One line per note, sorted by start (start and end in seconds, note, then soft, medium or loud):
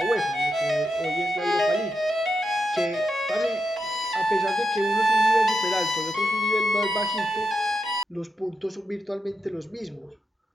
0.01 0.19 A5 loud
0.18 0.35 G#5 medium
0.35 0.53 F#5 medium
0.54 0.70 E5 medium
0.69 0.87 D#5 medium
0.87 1.05 E5 medium
1.04 1.40 F#5 medium
1.40 1.58 G#4 loud
1.59 1.77 D#5 loud
1.74 1.93 E5 medium
1.94 2.10 D#5 medium
2.10 2.27 E5 loud
2.26 2.44 F#5 medium
2.42 2.77 G#5 loud
2.77 2.84 E5 loud
2.94 3.12 D#5 medium
3.09 3.28 C#5 loud
3.28 3.46 D#5 loud
3.44 3.79 E5 medium
3.79 4.12 B5 loud
4.13 4.47 A5 loud
4.47 4.81 G#5 medium
4.79 5.46 A5 loud
5.47 6.15 B5 loud
6.17 6.83 C#6 loud
6.83 7.17 B5 loud
7.18 7.51 A5 medium
7.51 7.85 G#5 loud
7.85 8.03 B5 loud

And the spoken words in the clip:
UEFA, en lo que hoy es la Europa League. Que, parece, a pesar de que uno es un nivel super alto y otro es un nivel más bajito, los puntos son virtualmente los mismos.